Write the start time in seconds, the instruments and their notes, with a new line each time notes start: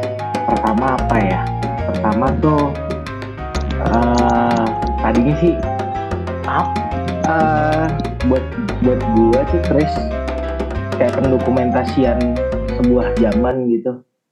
Already playing: upright bass G#2, grand piano B2 B3 B4, vibraphone D#5
0.03 high bongo, high conga, high timbale
0.18 grand piano D#3 D#4 F#4, vibraphone G#5, high conga, high timbale
0.34 grand piano B2 B3 B4, high bongo, high conga, high timbale
0.49 upright bass C#2, grand piano F3 F4 G#4, low bongo, high conga
0.57 high timbale
0.67 low bongo, high conga, low timbale
0.78 grand piano B2 B3 B4, low timbale
0.83 high conga
0.88 low timbale
0.98 upright bass A#1, grand piano F3 F4 G#4, vibraphone F5, low bongo, low timbale
1.10 low timbale
1.15 vibraphone G5, low bongo, high conga
1.21 low timbale
1.30 grand piano A#2 A#3 A#4, vibraphone G#5, high bongo, high conga
1.47 high bongo, high conga, high timbale
1.62 grand piano C#3 C#4 F4, high bongo, high conga, high timbale, low timbale
1.77 upright bass F2, grand piano A#2 A#3 A#4, vibraphone D#5, high bongo
1.94 vibraphone C#5, high bongo, high conga, low conga, high timbale
2.10 grand piano C#3 C#4 F4, high bongo, high conga, high timbale
2.26 upright bass D#2, high bongo, low bongo, high conga, low timbale
2.42 grand piano A#2 A#3 A#4, high conga
2.46 vibraphone D#5
2.58 high bongo, high conga, high timbale
2.75 grand piano C#3 C#4 D#4, high bongo, high conga, high timbale
2.90 high bongo, high conga, high timbale, low timbale
3.06 upright bass G#1, grand piano C3 C4 C5, high bongo, high conga, high timbale
3.22 high bongo, high conga
3.37 upright bass C2, grand piano D#3 D#4 F#4, high bongo, high conga
3.55 upright bass C#2, high bongo, low bongo, high conga, high timbale, low timbale
3.70 grand piano C3 C4 C5, high conga
3.86 grand piano C3 C4 C5, vibraphone F5, high bongo, high conga
4.03 high bongo, high conga, high timbale
4.13 vibraphone G#5
4.19 grand piano F3 F4 G#4, vibraphone G5, high bongo, high conga, high timbale, low timbale
4.35 upright bass G#1, grand piano C3 C4 C5, high bongo
4.51 vibraphone G#5, high bongo, high conga, low conga, high timbale
4.67 grand piano F3 F4 G#4, high bongo, high conga, high timbale
4.82 upright bass C2, high bongo, low bongo, high conga, low timbale
4.98 grand piano C3 C4 C5, high conga
5.15 vibraphone E5, high bongo, high conga, high timbale
5.30 grand piano E3 E4 G4, high bongo, high conga, high timbale
5.47 high bongo, high conga
5.62 upright bass G2, grand piano C3 C4 C5, vibraphone G5, high bongo, high conga, low timbale
5.78 high bongo, high conga, low timbale
5.95 upright bass G2, grand piano E3 E4 G4, high bongo, high conga
6.11 upright bass F2, high bongo, low bongo, high conga, low timbale
6.27 grand piano C3 C4 C5, high conga, low timbale
6.43 grand piano C3 C4 C5, vibraphone G#5, high bongo, high conga
6.59 high bongo, high conga, high timbale
6.76 grand piano D#3 D#4 F4, high bongo, high conga, high timbale, low timbale
6.91 upright bass F2, grand piano C3 C4 C5, vibraphone F5, high bongo
7.08 vibraphone D#5, high bongo, high conga, low conga, high timbale
7.24 grand piano D#3 D#4 F4, high bongo, high conga, high timbale
7.40 upright bass A#1, high bongo, low bongo, high conga, low timbale
7.56 grand piano C#3 C#4 C#5, vibraphone F5, high conga
7.72 high bongo, high conga, high timbale
7.88 grand piano F3 F4 G#4, high bongo, high conga, high timbale
8.04 high bongo, high conga, high timbale, low timbale
8.20 upright bass D#2, grand piano C#3 C#4 C#5, high bongo, high conga, high timbale
8.36 high bongo, high conga
8.52 upright bass A#1, grand piano G3 G4 A#4, high bongo, high conga
8.68 upright bass G#1, high bongo, low bongo, high conga, high timbale, low timbale
8.84 grand piano C3 C4 C5, high conga
9.00 grand piano C3 C4 C5, vibraphone G#5, high bongo, high conga
9.17 high bongo, high conga, high timbale
9.33 grand piano D#3 D#4 G4, high bongo, high conga, high timbale, low timbale
9.47 upright bass D#2, grand piano C3 C4 C5, vibraphone D#5, high bongo
9.64 high bongo, high conga, low conga, high timbale
9.78 grand piano D#3 D#4 G4, high bongo, high conga, low conga, high timbale
9.83 vibraphone F5
9.96 upright bass C2, vibraphone D#5, high bongo, low bongo, high conga, low timbale
10.11 grand piano C3 C4 C5, vibraphone E5, high conga
10.28 high bongo, high conga, high timbale
10.38 high timbale
10.43 grand piano E3 E4 G4, high bongo, high conga
10.49 high timbale
10.60 high bongo, high conga, high timbale
10.71 grand piano C3, low timbale
10.75 upright bass G2, grand piano C4 C5, high bongo, high conga
10.92 high bongo, high conga, low timbale
11.06 grand piano E3 E4 G4, high bongo, high conga
11.13 low timbale
11.24 upright bass F2, vibraphone E5, low bongo, high conga, low timbale
11.39 grand piano C3 C4 C5, vibraphone F5, low bongo, high conga
11.46 low timbale
11.56 grand piano C3 C4 C5, vibraphone F5, high conga, high timbale
11.71 vibraphone G5, high conga
11.87 grand piano D#3 D#4 F4, high conga, high timbale, low timbale
12.04 upright bass C2, grand piano D#3 D#4 F4, vibraphone D#5, high conga
12.20 high conga, high timbale
12.35 grand piano C3 C4 C5, vibraphone C5, high conga, high timbale
12.52 upright bass G#1, high conga, low timbale
12.68 grand piano B2 B3 B4, vibraphone B4, high conga, high timbale
12.84 high conga, high timbale
13.01 grand piano D#3 D#4 F#4, vibraphone B4, high conga
13.16 grand piano B2 B3 B4, high conga, high timbale, low timbale
13.32 upright bass C#2, grand piano F3 F4 G#4, high conga, high timbale